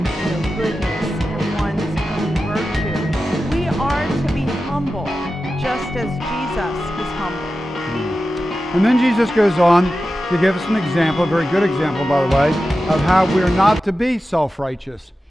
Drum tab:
CC |x---------------|----------------|x---------------|----------------|
RD |----x---x---x---|x---x---x---x---|----x---x---x---|----------------|
SD |--o---o---o---o-|--o---o---o---o-|--o---o---o---o-|----------------|
BD |o---o---o---o---|o---o---o---o---|o---o---o---o---|----------------|

CC |----------------|----------------|----------------|----------------|
RD |----------------|----------------|----------------|----------------|
SD |----------------|----------------|----------------|----------------|
BD |----------------|----------------|----------------|----------------|

CC |x---x---x---x---|
RD |----------------|
SD |--o---o---o---o-|
BD |o---o--oo---o--o|